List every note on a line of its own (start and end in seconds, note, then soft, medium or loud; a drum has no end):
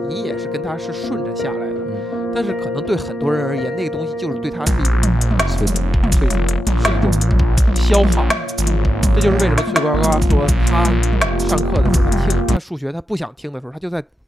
0.00 1.03 A#3 medium
0.00 4.63 A#3 medium
0.00 4.63 F4 medium
0.00 0.30 A#4 loud
0.00 4.65 C5 medium
0.30 0.65 A#4 medium
0.67 0.84 A#4 medium
1.03 1.21 A#3 medium
1.39 1.74 A#4 loud
1.76 1.93 A#4 medium
2.12 2.29 A#3 medium
2.49 2.83 A#4 loud
2.85 3.02 A#4 medium
3.21 3.39 A#3 medium
3.58 3.92 A#4 loud
3.94 4.11 A#4 medium
4.30 4.48 A#3 medium
4.67 5.41 A#1 loud
4.67 12.57 A#3 medium
4.67 12.57 F4 medium
4.67 10.46 C#5 medium
4.67 kick loud
4.67 closed hi-hat medium
4.67 mid tom medium
4.67 shaker medium
4.85 closed hi-hat medium
5.03 closed hi-hat medium
5.03 mid tom medium
5.21 closed hi-hat medium
5.31 mid tom medium
5.39 6.57 F1 medium
5.39 snare loud
5.39 closed hi-hat medium
5.58 shaker soft
5.67 mid tom medium
5.67 shaker medium
5.76 closed hi-hat medium
5.94 kick medium
6.04 mid tom medium
6.12 kick loud
6.12 closed hi-hat medium
6.12 shaker medium
6.30 closed hi-hat medium
6.30 mid tom medium
6.49 closed hi-hat medium
6.67 6.84 A#1 medium
6.67 closed hi-hat medium
6.67 mid tom medium
6.85 7.23 G#1 loud
6.85 snare loud
6.85 closed hi-hat medium
7.03 mid tom medium
7.13 shaker medium
7.21 7.56 A#1 loud
7.21 closed hi-hat medium
7.31 kick medium
7.31 mid tom medium
7.39 kick loud
7.58 8.29 A#1 loud
7.58 kick loud
7.58 closed hi-hat medium
7.58 shaker medium
7.67 mid tom medium
7.76 closed hi-hat medium
7.94 closed hi-hat medium
8.04 mid tom medium
8.12 closed hi-hat medium
8.30 snare loud
8.30 closed hi-hat medium
8.30 mid tom soft
8.49 shaker soft
8.58 9.30 G#1 medium
8.58 shaker medium
8.67 closed hi-hat medium
8.67 mid tom medium
8.85 kick medium
9.03 kick loud
9.03 closed hi-hat medium
9.03 mid tom medium
9.03 shaker medium
9.21 closed hi-hat medium
9.31 9.57 A#1 medium
9.31 mid tom medium
9.40 closed hi-hat medium
9.58 snare medium
9.58 closed hi-hat medium
9.67 mid tom soft
9.76 snare loud
9.76 closed hi-hat medium
9.94 10.48 G#1 loud
10.04 mid tom medium
10.04 shaker medium
10.12 closed hi-hat medium
10.22 kick medium
10.22 shaker soft
10.30 kick loud
10.30 closed hi-hat soft
10.30 mid tom medium
10.49 11.23 A#1 loud
10.49 12.57 G4 medium
10.49 kick loud
10.49 closed hi-hat medium
10.49 mid tom soft
10.49 shaker medium
10.67 closed hi-hat medium
10.85 closed hi-hat medium
10.85 mid tom medium
11.03 closed hi-hat medium
11.13 mid tom soft
11.21 12.39 F1 medium
11.21 snare loud
11.21 closed hi-hat medium
11.40 shaker soft
11.49 mid tom medium
11.49 shaker medium
11.58 closed hi-hat medium
11.76 kick medium
11.85 mid tom medium
11.94 kick loud
11.94 closed hi-hat medium
11.94 shaker medium
12.12 closed hi-hat medium
12.12 mid tom medium
12.30 closed hi-hat medium
12.48 12.57 A#1 medium
12.48 closed hi-hat medium
12.48 mid tom medium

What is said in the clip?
你也是跟他是顺着下来的，嗯，但是可能对很多人而言，那个东西就是对他是一种摧残，摧残，是一种消耗。这就是为什么翠呱呱说他上课的时候，他听他数学他不想听的时候，他就在